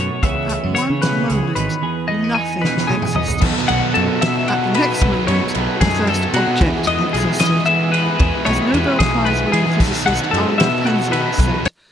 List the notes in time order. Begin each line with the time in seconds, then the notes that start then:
Already playing: A3 D#4 F#4 C#5
0.00 B2
0.23 C#2 C#3 E3 B3 C#4 E4 E5, kick, closed hi-hat
0.49 A3, closed hi-hat
0.64 F#2 B3
0.75 C#4 C#5, closed hi-hat
0.90 C#3
1.01 B2 B4, snare, closed hi-hat
1.28 C#2 C#3 G#4, closed hi-hat
1.55 G#1 D#3 B4, closed hi-hat
1.82 E2 G#4
2.08 A3 D#5
2.24 B3
2.35 D#4 G#5
2.62 B2 B4, snare
2.77 snare
2.87 A3 G#4, high tom
3.02 B3, mid tom
3.15 D#4 D#5, mid tom
3.28 floor tom
3.41 B1 B2 D#3 F#3 B3 D#4 A4, kick, crash
3.68 B1 F#3 B3 D#4 A4 F#5, ride
3.94 F#2 F#3 B3 D#4 A4, ride
4.21 B2 F#3 B3 D#4 A4 E5, snare, ride
4.47 F#3 B3 D#4 A4 F#5, ride
4.74 F#3 B3 D#4 A4 B4, ride
5.01 B1 B2 D#3 F#3 B3 D#4 A4, kick, ride
5.27 F#2 F#3 B3 D#4 A4 C#5, ride
5.54 B1 F#3 B3 D#4 A4 B4, ride
5.81 F#2 F#3 B3 D#4 G#4 A4, kick, snare, ride
6.07 F#3 B3 D#4 A4, ride
6.34 B2 B3 D#4 F#4 A4, ride
6.38 F#3
6.47 B2
6.60 E2 E3 G#3 B3 E4 G#4, kick, ride
6.87 E2 B3 E4 G#4 D#5, ride
7.13 B1 G#3 B3 E4 G#4, ride
7.39 E3 B3 E4 G#4 D#5, snare, ride
7.66 G#3 B3 E4 G#4 E5, ride
7.92 B3 E4 G#4 B4, ride
8.19 E2 E3 G#3 B3 E4 G#4, kick, ride
8.45 B1 B3 E4 G#4 C#5, ride
8.72 E2 G#3 B3 E4 G#4 B4, ride
8.99 B1 B3 E4 G#4, kick, snare, ride
9.25 G#3 B3 E4 G#4 B4, ride
9.52 E3 B3 E4 G#4, ride
9.67 E3
9.80 B1 B2 D#3 F#3 B3 D#4 A4, kick, crash
10.06 B1 F#3 B3 D#4 A4 F#5, ride
10.31 F#2 F#3 B3 D#4 A4, ride
10.58 B2 B3 D#4 A4 E5, snare, ride
10.63 F#3
10.85 F#3 B3 D#4 A4 F#5, ride
11.12 F#3 B3 D#4 A4 B4, ride
11.37 B1 B2 D#3 F#3 B3 D#4 A4, kick, ride
11.64 A4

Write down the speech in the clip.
At one moment, nothing existed. At the next moment, the first object existed. As Nobel Prize winning physicist Arno Penzias said,